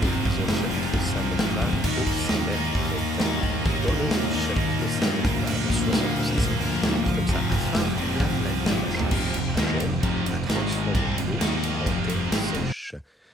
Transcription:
<<
  \new Staff \with { instrumentName = "Tonewheel organ" } { \time 4/4 \key f \dorian \tempo 4 = 132 <f' c'' g''>1 | <ees' bes' f''>1~ | <ees' bes' f''>2.~ <ees' bes' f''>8 <bes f' c''>8~ | <bes f' c''>1 |
<f c' g'>1 | <f c' g'>2. <aes ees' bes'>4 | <f' c'' g''>4 <ees' bes' f''>4 <f' c'' g''>2 | }
  \new Staff \with { instrumentName = "Distorted electric guitar" } { \clef bass \time 4/4 \key f \dorian <f, c f>4. <f, c f>2~ <f, c f>8 | <ees bes ees'>4. <ees bes ees'>2~ <ees bes ees'>8 | <ees bes ees'>4. <ees bes ees'>2 <bes, f bes>8~ | <bes, f bes>4 <bes, f bes>2~ <bes, f bes>8 r8 |
<f, c f>4. <f, c f>2~ <f, c f>8 | <f, c f>8 <f, c>8 <ees bes ees'>8 <f, c>8 <f, c f>8 <f, c>8 <aes, ees aes>4 | <c g c'>8 <f, c>8 <ees bes ees'>4 <f, c f>4 <aes, ees aes>8 <f, c>8 | }
  \new Staff \with { instrumentName = "Overdriven electric guitar" } { \clef bass \time 4/4 \key f \dorian <f, c f>4. <f, c f>4. <f, c f>4 | <ees bes ees'>4. <ees bes ees'>4. <ees bes ees'>4 | <ees bes ees'>4. <ees bes ees'>4. <ees bes ees'>8 <bes, f bes>8~ | <bes, f bes>4 <bes, f bes>4. <bes, f bes>4 r8 |
<f, c f>4. <f, c f>4. <f, c f>4 | <f, c f>8 <f, c>8 <ees bes ees'>8 <f, c>8 <f, c f>8 <f, c>8 <aes, ees aes>4 | <c g c'>8 <f, c>8 <ees bes ees'>4 <f, c f>4 <aes, ees aes>8 <f, c>8 | }
  \new Staff \with { instrumentName = "Fingered electric bass" } { \clef bass \time 4/4 \key f \dorian f,,8 f,,8 f,,8 f,,8 f,,8 c,8 aes,,8 d,8 | ees,8 ees,8 ees,4 ees,8 ees,8 ees,8 ees,8 | ees,8 ees,8 ees,8 ees,8 ees,8 bes,8 g,8 d,8 | d,8 d,8 d,4 d,8 d,8 d,8 d,8 |
f,,8 f,,8 f,,8 f,,8 f,,8 c,8 aes,,8 f,,8 | f,,8 f,,8 ees,8 f,,8 f,,8 f,,8 aes,,4 | c,8 f,,8 ees,4 f,,4 aes,,8 f,,8 | }
  \new DrumStaff \with { instrumentName = "Drums" } \drummode { \time 4/4 <hho bd>8 <hho bd sn>8 <hho sn>8 hho8 <hho bd>16 sn16 hho8 <hho sn>8 <hho bd>16 bd16 | <cymc bd>8 <hho bd sn>8 <hho sn>8 hho8 <hho bd>16 sn16 hho8 <hho sn>8 <hho bd>8 | <hho bd>8 <hho bd>8 <hho sn>8 hho8 <hho bd>8 hho8 <hho sn>8 <hho bd>8 | cymc8 <hho bd sn>8 <hho sn>8 hho8 <hho bd>16 sn16 hho8 <hho sn>8 <hho bd>8 |
<hho bd>8 <hho bd sn>8 <hho sn>8 hho8 <hho bd>16 sn16 hho8 <hho sn>8 sn16 tomfh16 | <cymc bd>8 cymr8 <cymr sn>8 cymr8 <bd cymr>8 cymr8 <cymr sn>8 cymr8 | <bd cymr>8 cymr8 <cymr sn>8 cymr8 <bd cymr>8 cymr8 <cymr sn>8 cymr8 | }
>>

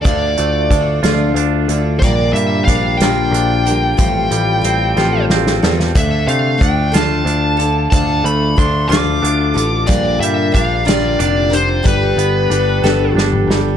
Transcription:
<<
  \new Staff \with { instrumentName = "Lead electric guitar" } { \time 6/8 \key d \dorian \tempo 4. = 61 d''2 r4 | d''8 e''8 f''8 g''4. | g''2 r4 | e''8 f''8 g''8 a''4. |
a''8 b''8 c'''8 d'''4. | d''8 e''8 f''8 d''8 d''8 c''8 | b'2 r4 | }
  \new Staff \with { instrumentName = "Twelve-string acoustic guitar" } { \time 6/8 \key d \dorian <d a d' f' a'>4 <a d' f' a'>8 <d a d' f' a'>4 <d' f' a'>8 | <bes, d g d' f' bes'>4 <g d' f' bes'>8 <bes, d g d' f' bes'>4 <g d' f' bes'>8 | <a, f g c' f' a'>4 <g c' f' a'>8 <a, f g c' f' a'>4 <g c' f' a'>8 | <d a d' f' a'>4 <a d' f' a'>8 <d a d' f' a'>4 <d' f' a'>8 |
<d a d' f' a'>4 <a d' f' a'>8 <d a d' f' a'>4 <d' f' a'>8 | <bes, d g d' f' bes'>4 <g d' f' bes'>8 <bes, d g d' f' bes'>4 <g d' f' bes'>8 | <g b d' g' a'>4 <b d' g' a'>8 <g b d' g' a'>4 <d' g' a'>8 | }
  \new Staff \with { instrumentName = "Clean electric guitar" } { \time 6/8 \key d \dorian <d d' f'>8 a8 d'8 f'8 d'8 d8 | bes,8 g8 d'8 f'8 d'8 d8 | a,8 g8 c'8 f'8 c'8 f8 | d8 a8 d'8 f'8 d'8 d8 |
d8 a8 d'8 f'8 d'8 d8 | bes,8 g8 d'8 f'8 d'8 d8 | g8 b8 d'8 a'8 d'8 g8 | }
  \new Staff \with { instrumentName = "Picked electric bass" } { \clef bass \time 6/8 \key d \dorian d,8 d,8 d,8 d,8 d,8 d,8 | bes,,8 g,8 bes,,4 bes,,4 | a,,8 a,,8 a,,8 a,,8 a,,8 e,8 | d,8 c8 d,4 d,4 |
d,8 d,8 d,8 d,8 d,8 a,,8 | bes,,8 g,8 bes,,4 f,,4 | g,,8 g,,8 g,,8 g,,8 g,,8 g,,8 | }
  \new DrumStaff \with { instrumentName = "Drums" } \drummode { \time 6/8 <hh bd>8 hh8 <hh bd>8 <hh sn>8 hh8 hh8 | <hh bd>8 hh8 <hh bd>8 <hh sn>8 hh8 hh8 | <hh bd>8 hh8 hh8 sn8 sn16 sn16 sn16 sn16 | <hh bd>8 hh8 <hh bd>8 <hh sn>8 hh8 hh8 |
<hh bd>8 hh8 <hh bd>8 <hh sn>8 hh8 hh8 | <hh bd>8 hh8 <hh bd>8 <hh sn>8 hh8 hh8 | <hh bd>8 hh8 hh8 sn8 sn16 toml16 sn8 | }
>>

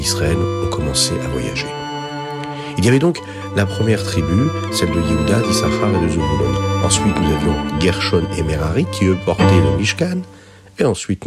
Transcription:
<<
  \new Staff \with { instrumentName = "Violin" } { \time 6/8 \key g \major \tempo 4. = 77 b''8 d'''4 e'''4 g'''8 | fis'''2~ fis'''8 r8 | b''8 d'''8 fis'''8 e'''8 d'''4 | c'''8 e'''4 d'''8 c'''8 a''8 |
b''8 d'''4 e'''8 g'''8 fis'''8 | g'''4. r4. | g'''8 r2 r8 | }
  \new Staff \with { instrumentName = "Violin" } { \time 6/8 \key g \major b'4. c''4. | a'2~ a'8 r8 | b'2. | c''2. |
b'4. a'4. | b'4. b'8 c''8 d''8 | b'8 r2 r8 | }
  \new Staff \with { instrumentName = "Viola" } { \time 6/8 \key g \major f'4. e'4. | d'2~ d'8 r8 | d'4. e'4.~ | e'4. fis'4. |
d'2.~ | d'2~ d'8 r8 | d'8 r2 r8 | }
  \new Staff \with { instrumentName = "Cello" } { \clef bass \time 6/8 \key g \major g,4. c4. | d2~ d8 r8 | g,2. | a,2. |
g,4. d,4. | g,2~ g,8 r8 | g,8 r2 r8 | }
>>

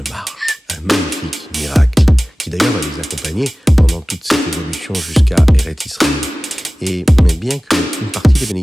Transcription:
\new DrumStaff \with { instrumentName = "Drums" } \drummode { \time 4/4 \tempo 4 = 141 hh8 hh8 hh8 hh8 <hc hh sn>8 hh8 hh8 hho8 | <hh bd>8 <hh bd>16 bd16 hh8 hh8 <hc hh sn>8 hh8 \tuplet 3/2 { hh16 hh16 hh16 hh16 r16 r16 } | hh8 <hh bd>16 bd16 hh8 hh8 <hc hh sn>8 hh8 hh8 hho8 | <hh bd>8 <hh bd>16 bd16 hh8 hh8 <hc hh sn>8 hh8 \tuplet 3/2 { hh16 hh16 hh16 hh16 r16 r16 } |
hh8 <hh bd>16 bd16 hh8 hh8 <hc hh sn>8 hh8 hh16 bd16 hho8 | }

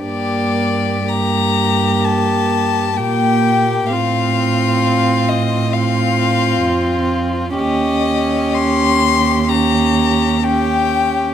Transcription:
<<
  \new Staff \with { instrumentName = "Violin" } { \time 4/4 \key g \minor \tempo 4 = 64 d''4 bes''4 a''4 g''4 | f''4. ees''8 f''4. r8 | ees''4 c'''4 bes''4 g''4 | }
  \new Staff \with { instrumentName = "Violin" } { \time 4/4 \key g \minor g'4 g'2 g'4 | f'2 f'2 | g'2 g'4 g'4 | }
  \new Staff \with { instrumentName = "Viola" } { \time 4/4 \key g \minor bes4 bes2 bes4 | c'2 c'2 | des'2 des'4 des'4 | }
  \new Staff \with { instrumentName = "Cello" } { \clef bass \time 4/4 \key g \minor g,2. bes,4 | a,2. f,4 | ees,1 | }
>>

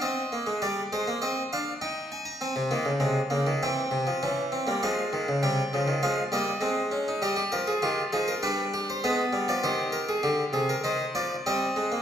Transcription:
<<
  \new Staff \with { instrumentName = "Harpsichord" } { \time 4/4 \key c \phrygian \tempo 4 = 100 << { ees''4 d''8 c''8 ees''8 f''8 g''8 aes''16 bes''16 | aes''2 g''2 | f''4 g''4 f''8 ees''4. | ees''16 g'16 bes'16 aes'16 g'8 aes'16 bes'16 b'8 g'16 c''16 b'8. d''16 |
c''8 bes'16 aes'16 g'8 aes'16 bes'16 c''8 d''8 ees''4 | } \\ { c'8 bes16 aes16 g8 aes16 bes16 c'8 d'8 ees'4 | c'8 bes8 aes8 bes8 c'4 des'8 c'16 bes16 | aes4 g8 f8 aes8 bes8 c'8 des'16 ees'16 | g'4 f'8 ees'8 d'4 b4 |
g'2 ees'4 c'4 | } >> }
  \new Staff \with { instrumentName = "Harpsichord" } { \clef bass \time 4/4 \key c \phrygian r1 | r16 c16 ees16 des16 c8 des16 ees16 e8 c16 f16 e8. g16 | f8 ees16 des16 c8 des16 ees16 f8 g8 aes4 | g8 f8 ees8 f8 g4 aes8 g16 f16 |
ees4 d8 c8 ees8 f8 g8 aes16 bes16 | }
>>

